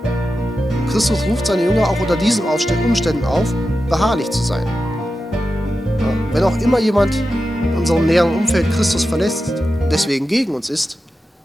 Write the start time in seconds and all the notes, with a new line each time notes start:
0.03 A#1 A#2 D3 F3 A#3 D4 F4 A#4 D5
0.37 F3 A#3 D4 A#4
0.57 C2 C5
0.70 A#1 A#2 D3 F3 A#3 C4 D4 A#4
1.02 C2 F3 A#3 D4 A#4 C5
1.35 F3 A#3 D4 F4 A#4 C5
1.70 A#1 D5
2.01 A#2 D3 F3 A#3 D4 A#4
2.34 F3 A#3 D4 F4 A#4
2.66 A#1 A#2 D3 F3 A#3 D4 F4 A#4 D5 F5
3.00 F3 A#3 D4 A#4
3.21 C2 C5
3.34 A#1 A#2 D3 F3 A#3 D4 A#4
3.67 C2 F3 A#3 D4 A#4
3.88 A#4
3.99 F3 A#3 D4 F4 A#4 D5
4.20 C5
4.33 A#1 A#5
4.52 A#4 A5
4.66 A#2 D3 F3 A#3 D4 A#4 G5
4.85 C6
4.98 F3 A#3 D4 A#4 F5 A#5
5.19 F5
5.32 G1 G2 D3 G3 A#3 D4 A4 D5
5.65 G3 A#3 D4 A4
5.86 A1 C5
5.98 G1 G2 D3 G3 A3 A#3 D4 A4 A#4
6.27 C4
6.32 A1 G3 A#3 D4 A4 C5
6.63 G3 A#3 D4 A4
6.97 G1 C4 D5
7.29 G2 D3 G3 A#3 D4 A4
7.62 D#2 G3 A#3 D#4 G4 A#4
7.66 A#3
7.82 A#3
7.96 D#3 G3 A#3 D#4 G4 D5
8.28 A#3 D#4 G4
8.49 D#2 C5
8.61 F2 D#3 G3 A#3 D#4 G4 A#4
8.95 D#2 A#3 D#4 G4
9.15 A#4
9.27 G3 A#3 D#4 G4 A#4
9.47 D#3 C5
9.60 D#2 D#5
9.80 D#2 A#4 F5
9.93 D#3 G3 A#3 D#4 G4 G5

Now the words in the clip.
Und Christus ruft seine Jünger auch unter diesen Umständen auf, beharrlich zu sein. Wenn auch immer jemand in unserem näheren Umfeld Christus verlässt und deswegen gegen uns ist,